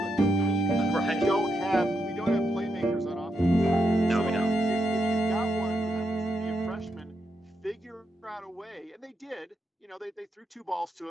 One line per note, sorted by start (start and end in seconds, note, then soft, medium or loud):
0.00 0.14 G2 medium
0.00 0.20 A#3 soft
0.00 0.20 F4 soft
0.00 0.20 D5 soft
0.00 0.20 A5 medium
0.18 3.35 G2 soft
0.18 0.27 A#3 soft
0.18 0.33 G4 soft
0.18 2.83 G5 medium
0.69 1.17 A#3 soft
0.69 0.78 A#3 soft
0.69 1.17 D5 soft
0.69 0.84 F5 soft
0.95 1.10 F5 soft
1.21 1.30 A#3 soft
1.21 1.70 F4 soft
1.21 1.37 G4 soft
1.21 1.70 D5 soft
1.48 1.63 F5 soft
1.73 1.82 A#3 soft
1.73 2.23 F4 soft
1.73 1.89 D5 soft
1.73 2.23 D5 soft
2.00 2.16 D5 soft
2.26 2.78 A#3 soft
2.26 2.35 A#3 soft
2.26 2.43 G4 soft
2.26 2.78 D5 soft
2.82 2.90 A#3 soft
2.82 3.35 F4 soft
2.82 2.99 D5 soft
2.82 3.35 D5 soft
3.10 3.27 F5 soft
3.38 6.61 F2 soft
3.38 6.61 A3 soft
3.38 6.61 F5 medium
3.45 6.68 F3 soft
3.52 6.75 A3 soft
3.59 6.81 G4 soft
3.66 6.89 F5 soft
3.73 6.96 G5 soft